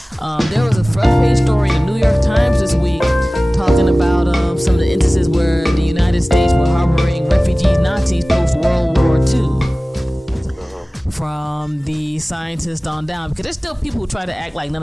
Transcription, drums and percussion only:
0.39 snare
0.55 high tom
0.71 mid tom
1.05 kick, closed hi-hat
1.38 closed hi-hat
1.70 cross-stick, closed hi-hat
2.03 kick, closed hi-hat
2.36 kick, closed hi-hat
2.53 closed hi-hat
2.69 closed hi-hat
3.02 cross-stick, closed hi-hat
3.35 closed hi-hat
3.68 kick, closed hi-hat
4.02 closed hi-hat
4.34 cross-stick, closed hi-hat
4.67 kick, closed hi-hat
5.01 kick, closed hi-hat
5.34 closed hi-hat
5.66 cross-stick, closed hi-hat
5.99 kick, closed hi-hat
6.32 kick, closed hi-hat
6.66 closed hi-hat
6.98 cross-stick, closed hi-hat
7.31 kick, closed hi-hat
7.64 kick, closed hi-hat
7.97 closed hi-hat
8.30 cross-stick, closed hi-hat
8.63 closed hi-hat
8.95 kick, closed hi-hat
9.29 closed hi-hat
9.61 cross-stick, closed hi-hat
9.95 closed hi-hat
10.28 kick, closed hi-hat
10.61 closed hi-hat
10.94 cross-stick, closed hi-hat
11.27 kick, open hi-hat

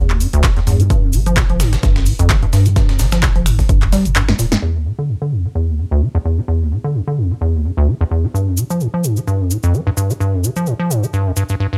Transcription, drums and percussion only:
0.10 clap
0.20 closed hi-hat, open hi-hat, cabasa
0.33 closed hi-hat, cabasa
0.44 kick, snare, clap, closed hi-hat, cabasa
0.57 snare, closed hi-hat
0.67 snare, closed hi-hat, open hi-hat, cabasa
0.80 closed hi-hat, cabasa
0.90 kick, closed hi-hat, cabasa
1.13 closed hi-hat, open hi-hat, cabasa
1.26 closed hi-hat, cabasa
1.37 kick, snare, clap, closed hi-hat, cabasa
1.50 closed hi-hat
1.60 finger snap, snare, closed hi-hat, open hi-hat, cabasa
1.73 snare, closed hi-hat, cabasa
1.83 kick, snare, closed hi-hat, cabasa
1.96 snare, closed hi-hat
2.06 open hi-hat, cabasa
2.19 closed hi-hat, cabasa
2.30 kick, snare, clap, closed hi-hat, cabasa
2.43 closed hi-hat
2.53 snare, closed hi-hat, open hi-hat, cabasa
2.66 closed hi-hat, cabasa
2.76 kick, snare, closed hi-hat, cabasa
2.89 snare, closed hi-hat
2.99 snare, closed hi-hat, open hi-hat, cabasa
3.12 finger snap, snare, closed hi-hat, cabasa
3.23 kick, snare, clap, closed hi-hat, cabasa
3.36 closed hi-hat
3.46 finger snap, closed hi-hat, open hi-hat, cabasa
3.59 kick, snare, open hi-hat, cabasa
3.69 kick, closed hi-hat, cabasa
3.82 clap, closed hi-hat
3.92 snare, closed hi-hat, open hi-hat, cabasa
4.05 closed hi-hat, cabasa
4.16 clap, closed hi-hat, cabasa
4.29 snare, closed hi-hat
4.39 snare, closed hi-hat, open hi-hat, cabasa
4.52 snare, closed hi-hat, cabasa
8.35 cabasa
8.57 cabasa
8.70 cabasa
8.80 cabasa
9.04 cabasa
9.17 cabasa
9.28 cabasa
9.51 cabasa
9.63 cabasa
9.74 cabasa
9.97 cabasa
10.10 cabasa
10.21 cabasa
10.44 cabasa
10.56 cabasa
10.66 cabasa
10.91 cabasa
11.03 cabasa
11.14 cabasa
11.36 cabasa
11.49 cabasa

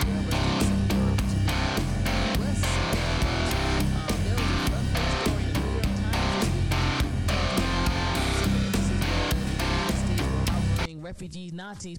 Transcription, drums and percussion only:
0.01 kick, ride
0.31 ride
0.61 snare, ride
0.91 ride
1.19 kick, ride
1.49 ride
1.77 snare, ride
2.06 ride
2.35 kick, ride
2.64 ride
2.93 snare, ride
3.22 kick, ride
3.51 ride
3.80 ride
4.09 snare, ride
4.38 ride
4.67 kick, ride
4.97 ride
5.26 snare, ride
5.55 ride
5.84 kick, ride
6.13 ride
6.42 snare, ride
6.72 ride
7.00 kick, ride
7.29 ride
7.57 snare, ride
7.86 kick, ride
8.15 crash
8.44 ride
8.74 snare, ride
9.02 ride
9.31 kick, ride
9.46 snare
9.60 ride
9.89 snare, ride
10.18 ride
10.47 kick, ride
10.76 ride

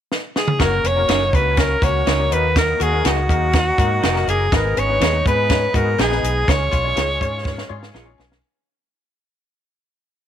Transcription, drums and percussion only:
0.12 snare
0.36 snare
0.48 mid tom
0.60 kick, snare, closed hi-hat
0.84 closed hi-hat
1.08 snare, closed hi-hat
1.33 kick, closed hi-hat
1.57 kick, snare, closed hi-hat
1.82 kick, closed hi-hat
2.07 snare, closed hi-hat
2.32 closed hi-hat
2.56 kick, snare, closed hi-hat
2.81 closed hi-hat
3.05 snare, closed hi-hat
3.29 kick, closed hi-hat
3.53 kick, snare, closed hi-hat
3.78 kick, closed hi-hat
4.03 snare, closed hi-hat
4.16 snare
4.28 closed hi-hat
4.52 kick, snare, closed hi-hat
4.77 closed hi-hat
5.01 snare, closed hi-hat
5.26 kick, closed hi-hat
5.50 kick, snare, closed hi-hat
5.74 kick, closed hi-hat
5.99 snare, closed hi-hat
6.12 snare
6.24 closed hi-hat
6.48 kick, snare, closed hi-hat
6.73 kick, closed hi-hat
6.97 snare, closed hi-hat
7.21 kick, closed hi-hat
7.45 kick, snare
7.58 snare
7.83 snare
7.95 snare
8.20 snare
8.32 snare

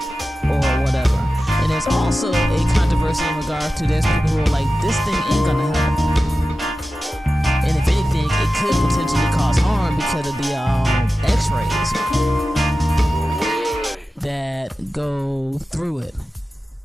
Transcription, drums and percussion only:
0.01 closed hi-hat
0.19 closed hi-hat
0.62 closed hi-hat
0.86 closed hi-hat
1.05 kick, cross-stick, closed hi-hat
1.47 open hi-hat
1.72 closed hi-hat
1.90 closed hi-hat
2.33 closed hi-hat
2.57 closed hi-hat
2.74 kick, cross-stick, closed hi-hat
3.19 closed hi-hat
3.41 closed hi-hat
3.60 closed hi-hat
4.03 closed hi-hat
4.27 closed hi-hat
4.46 kick, cross-stick, closed hi-hat
4.88 open hi-hat
5.12 cross-stick, closed hi-hat
5.31 closed hi-hat
5.74 closed hi-hat
5.98 closed hi-hat
6.16 kick, cross-stick, closed hi-hat
6.59 closed hi-hat
6.82 closed hi-hat
7.01 closed hi-hat
7.44 closed hi-hat
7.68 closed hi-hat
7.87 kick, cross-stick, closed hi-hat
8.29 open hi-hat
8.53 closed hi-hat
8.72 closed hi-hat
9.15 closed hi-hat
9.39 closed hi-hat
9.56 kick, cross-stick, closed hi-hat
10.00 closed hi-hat
10.24 closed hi-hat
10.43 closed hi-hat
10.85 closed hi-hat
11.09 closed hi-hat
11.28 kick, cross-stick, closed hi-hat
11.70 closed hi-hat
11.94 cross-stick, closed hi-hat
12.13 closed hi-hat
12.56 closed hi-hat
12.80 closed hi-hat
12.97 kick, cross-stick, closed hi-hat
13.42 cross-stick, closed hi-hat
13.65 closed hi-hat
13.84 closed hi-hat

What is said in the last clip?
or whatever. And there's also a controversy in regards to there's people who are like this thing ain't gonna help. And if anything, it could potentially cause harm because of the um, X-rays? That go through it